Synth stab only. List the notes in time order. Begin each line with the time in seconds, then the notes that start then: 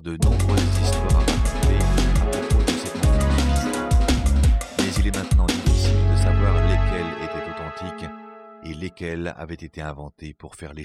0.20 A3 E4 F#4
0.24 G#4 C#5
0.81 A3 E4 F#4
0.85 G#4 C#5
1.60 A3 E4 F#4
1.64 G#4 C#5
2.21 A3 E4 F#4
2.26 G#4 C#5
3.00 B3 D#4 F4
3.04 G#4 C#5
3.62 B3 D#4 F4
3.66 G#4 C#5
5.62 A3 E4
5.66 F#4 G#4 C#5